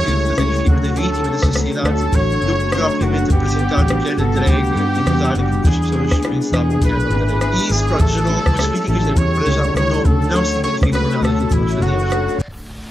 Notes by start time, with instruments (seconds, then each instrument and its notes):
Already playing: ambient pad A4 G5 C#6, trumpet C#5
0.07 fingered electric bass C#2, clean electric guitar A2 G3 C#4 E4, closed hi-hat, shaker
0.24 clean electric guitar G3 C#4 E4, shaker
0.36 fingered electric bass C#2, clean electric guitar A2 G3 C#4 E4, trumpet C#5, cross-stick, closed hi-hat, shaker
0.55 shaker
0.65 fingered electric bass D2, clean electric guitar D3 F#3 A3 C#4, ambient pad D4 F#4, trumpet F#4, kick, closed hi-hat, shaker
0.84 shaker
0.95 clean electric guitar D3 F#3 A3 C#4, trumpet A4, closed hi-hat, shaker
1.14 shaker
1.23 clean electric guitar D3 F#3 A3 C#4, closed hi-hat, shaker
1.42 fingered electric bass C#2, clean electric guitar F#3 A3 C#4, kick, cross-stick, shaker
1.53 clean electric guitar D3 F#3, cross-stick, closed hi-hat, shaker
1.56 clean electric guitar A3 C#4, shaker
1.72 clean electric guitar C#4, shaker
1.74 clean electric guitar F#3 A3, shaker
1.83 fingered electric bass D2, clean electric guitar D3 F#3 A3 C#4, trumpet A4, cross-stick, closed hi-hat, shaker
2.01 clean electric guitar A3 C#4, shaker
2.05 clean electric guitar F#3
2.12 fingered electric bass A1, clean electric guitar D3 F#3 A3, trumpet C#5, kick, closed hi-hat, shaker
2.17 clean electric guitar C#4
2.30 shaker
2.32 shaker
2.41 fingered electric bass F#1, clean electric guitar D3 F#3 A3, closed hi-hat, shaker
2.46 clean electric guitar C#4
2.60 clean electric guitar F#3 A3 C#4, shaker
2.72 clean electric guitar D3 F#3 A3 C#4, trumpet C#5, cross-stick, closed hi-hat, shaker
2.90 shaker
3.01 fingered electric bass F#1, clean electric guitar D3 F#3 A3 C#4, trumpet F#4, closed hi-hat, shaker
3.18 shaker
3.30 fingered electric bass G1, clean electric guitar G3 B3 D4 F#4, ambient pad G3 F#5 B5, trumpet G4, kick, closed hi-hat, shaker
3.48 shaker
3.59 clean electric guitar G3 B3 D4 F#4, closed hi-hat, shaker
3.77 fingered electric bass A1, clean electric guitar D4 F#4, kick, shaker
3.78 clean electric guitar B3, shaker
3.88 clean electric guitar G3 B3 D4 F#4, cross-stick, closed hi-hat, shaker
4.06 clean electric guitar D4 F#4, shaker
4.11 clean electric guitar B3
4.18 fingered electric bass G1, clean electric guitar G3 B3 D4 F#4, trumpet A4, closed hi-hat, shaker
4.35 clean electric guitar B3 D4 F#4, shaker
4.46 fingered electric bass D2, trumpet G4, kick, closed hi-hat, shaker
4.64 shaker
4.66 shaker
4.76 fingered electric bass G2, clean electric guitar G3 B3 D4, closed hi-hat, shaker
4.80 clean electric guitar F#4
4.94 clean electric guitar B3 D4 F#4, shaker
5.06 fingered electric bass E2, clean electric guitar G3 B3 D4 F#4, cross-stick, closed hi-hat, shaker
5.24 shaker
5.35 fingered electric bass F#1, clean electric guitar G3 B3 D4 F#4, trumpet G4, closed hi-hat, shaker
5.52 shaker
5.64 fingered electric bass E2, clean electric guitar E3 B3 D4 G#4, ambient pad G#4 E5 D6, trumpet G#4, kick, closed hi-hat, shaker
5.82 shaker
5.92 clean electric guitar E3 B3 D4 G#4, closed hi-hat, shaker
6.11 fingered electric bass D2, clean electric guitar B3 D4 G#4, kick, cross-stick, shaker
6.23 clean electric guitar E3 B3 D4 G#4, cross-stick, closed hi-hat, shaker
6.40 clean electric guitar B3 D4 G#4, shaker
6.51 fingered electric bass E2, clean electric guitar E3 B3 D4 G#4, trumpet G#4, cross-stick, closed hi-hat, shaker
6.69 clean electric guitar B3 D4 G#4, shaker
6.81 fingered electric bass B1, clean electric guitar E3 B3 D4 G#4, trumpet B4, kick, closed hi-hat, shaker
7.00 shaker
7.09 fingered electric bass G#1, clean electric guitar E3 B3 D4 G#4, closed hi-hat, shaker
7.28 clean electric guitar B3 D4 G#4, shaker
7.40 clean electric guitar E3 B3 D4 G#4, trumpet B4, cross-stick, closed hi-hat, shaker
7.58 shaker
7.69 fingered electric bass G#1, clean electric guitar E3 B3 D4 G#4, trumpet G#4, closed hi-hat, shaker
7.88 shaker
7.98 fingered electric bass A1, clean electric guitar A2 G3 C#4 E4, ambient pad A4 G5 C#6, trumpet A4, kick, closed hi-hat, shaker
8.17 shaker
8.27 clean electric guitar A2 G3 C#4 E4, closed hi-hat, shaker
8.46 fingered electric bass C#2, clean electric guitar E4, kick, cross-stick, shaker
8.47 clean electric guitar G3 C#4, shaker
8.57 clean electric guitar A2 G3 C#4 E4, cross-stick, closed hi-hat, shaker
8.73 clean electric guitar G3 C#4 E4, shaker
8.86 fingered electric bass A1, clean electric guitar A2 G3 C#4 E4, trumpet A4, closed hi-hat, shaker
9.02 clean electric guitar G3 C#4 E4, shaker
9.16 fingered electric bass E2, trumpet C#5, kick, closed hi-hat, shaker
9.34 shaker
9.44 fingered electric bass C#2, clean electric guitar A2 G3 C#4 E4, closed hi-hat, shaker
9.63 clean electric guitar G3 C#4 E4, shaker
9.74 fingered electric bass C#2, clean electric guitar A2 G3 C#4 E4, trumpet C#5, cross-stick, closed hi-hat, shaker
9.93 shaker
10.03 fingered electric bass D2, clean electric guitar D3 F#3 A3 C#4, ambient pad F#4 C#5, trumpet A4, kick, closed hi-hat, shaker
10.22 shaker
10.24 shaker
10.32 clean electric guitar D3 F#3 A3 C#4, trumpet C#5, closed hi-hat, shaker
10.36 shaker
10.51 shaker
10.54 shaker
10.62 clean electric guitar D3 F#3 A3 C#4, trumpet C#5, closed hi-hat, shaker
10.80 fingered electric bass C#2, clean electric guitar F#3 A3 C#4, kick, cross-stick, shaker
10.84 shaker
10.91 clean electric guitar D3 F#3 A3 C#4, trumpet B4, cross-stick, closed hi-hat, shaker
11.08 clean electric guitar F#3 A3 C#4, shaker
11.19 fingered electric bass D2, clean electric guitar D3 F#3 A3 C#4, trumpet A4, shaker
11.24 cross-stick, closed hi-hat, shaker
11.38 clean electric guitar F#3 A3 C#4, shaker
11.50 fingered electric bass A1, kick, closed hi-hat, shaker
11.52 trumpet E4, shaker
11.68 shaker
11.71 shaker
11.79 fingered electric bass F#1, clean electric guitar D3 F#3 A3 C#4, trumpet F#4, closed hi-hat, shaker
11.97 clean electric guitar F#3 A3 C#4, shaker
12.09 clean electric guitar D3 F#3 A3 C#4, cross-stick, closed hi-hat, shaker
12.12 shaker
12.28 shaker
12.37 fingered electric bass F#1, clean electric guitar D3 F#3 A3